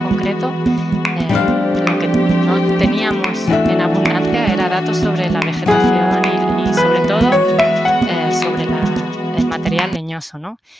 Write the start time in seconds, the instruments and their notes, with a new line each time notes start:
Already playing: string section E3 G#3 B3 F#4, nylon-string guitar F#3 E4 G#4 B4 F#5
0.11 low conga, shaker
0.23 muted conga, shaker
0.39 shaker
0.66 high conga, shaker
0.78 muted conga, shaker
0.92 low conga, shaker
1.05 finger snap
1.20 muted conga, shaker
1.29 string section F3 A3 C4 G4, nylon-string guitar G3 D4, shaker
1.33 nylon-string guitar C5 F5
1.48 high conga, shaker
1.75 muted conga, shaker
1.87 finger snap, shaker
2.03 shaker
2.14 muted conga, high conga
2.29 low conga, shaker
2.43 shaker
2.58 shaker
2.69 muted conga
2.83 high conga, low conga, shaker
2.98 shaker
3.11 muted conga, shaker
3.24 finger snap
3.40 shaker
3.47 nylon-string guitar E3 D4 F#4, string section E3 D4 F#4
3.51 nylon-string guitar A4 E5, shaker
3.65 muted conga, high conga, shaker
3.94 shaker
4.05 finger snap, muted conga, shaker
4.21 shaker
4.33 high conga
4.47 low conga, shaker
4.60 muted conga, shaker
4.76 shaker
5.02 muted conga, high conga, shaker
5.15 shaker
5.30 low conga, shaker
5.42 finger snap
5.56 muted conga, shaker
5.66 nylon-string guitar F#3 E4 G#4, string section G#3 B3 F#4, grand piano G#4, muted conga
5.70 nylon-string guitar B4 F#5, shaker
5.84 high conga, shaker
6.11 muted conga, shaker
6.24 finger snap, shaker
6.39 shaker
6.50 high conga
6.66 muted conga, low conga, shaker
6.77 grand piano B4, shaker
6.95 shaker
7.04 muted conga
7.21 high conga, low conga, shaker
7.32 grand piano C#5, shaker
7.48 shaker
7.59 grand piano E5, finger snap, muted conga
7.76 shaker
7.85 grand piano F#5, shaker
8.01 muted conga, high conga, shaker
8.31 shaker
8.42 finger snap, shaker
8.57 muted conga, shaker
8.69 high conga
8.83 low conga, shaker
8.96 muted conga, shaker
9.13 shaker
9.38 high conga, shaker
9.52 muted conga, shaker
9.67 low conga, shaker
9.79 finger snap
9.93 muted conga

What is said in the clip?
concreto, eh, lo que no teníamos en abundancia era datos sobre la vegetación y, sobre todo eh, sobre el material leñoso, ¿no?